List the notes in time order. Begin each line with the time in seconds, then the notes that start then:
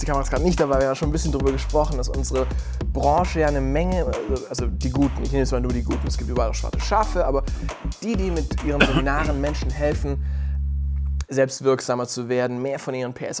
Already playing: E1
0.07 closed hi-hat
0.14 closed hi-hat
0.36 kick, open hi-hat
0.51 A1, closed hi-hat
0.58 clap
0.73 A1, closed hi-hat
0.81 finger snap, open hi-hat
1.03 B1, kick, closed hi-hat
1.25 open hi-hat
1.40 B1, kick
1.47 clap
1.62 F#1, closed hi-hat
1.70 open hi-hat
1.84 closed hi-hat
1.92 closed hi-hat
2.14 B1, finger snap, kick, open hi-hat
2.29 closed hi-hat
2.36 clap
2.51 finger snap, kick, closed hi-hat
2.59 open hi-hat
2.73 closed hi-hat
2.81 C#2, kick
3.03 open hi-hat
3.18 C#2, kick
3.25 clap
3.40 G#1
3.48 open hi-hat
3.92 kick, open hi-hat
4.07 C#2
4.14 clap
4.29 C#2
4.36 open hi-hat
4.58 C#2, kick
4.81 open hi-hat
4.95 C#2, kick
5.03 clap
5.18 G#1
5.25 open hi-hat
5.70 C#2, kick, open hi-hat
5.92 clap
6.07 kick
6.14 open hi-hat
6.36 A1, kick
6.59 open hi-hat
6.73 A1, kick
6.81 clap
6.95 E1
7.03 open hi-hat
7.47 kick, open hi-hat
7.62 A1
7.70 clap
7.84 A1
7.92 open hi-hat
8.14 B1, kick
8.36 open hi-hat
8.51 B1, kick
8.59 clap
8.73 F#1
8.81 open hi-hat
9.25 B1, kick, open hi-hat
9.47 clap
9.62 kick
9.70 open hi-hat
9.92 C#2, kick, floor tom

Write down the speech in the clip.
die Kameras gerade nicht dabei waren, schon ein bisschen darüber gesprochen, dass unsere Branche ja eine Menge, also, also die Guten, ich nehme jetzt mal nur die Guten, es gibt überall schwarze Schafe, aber die, die mit ihren Seminaren Menschen helfen, selbstwirksamer zu werden, mehr von ihren PS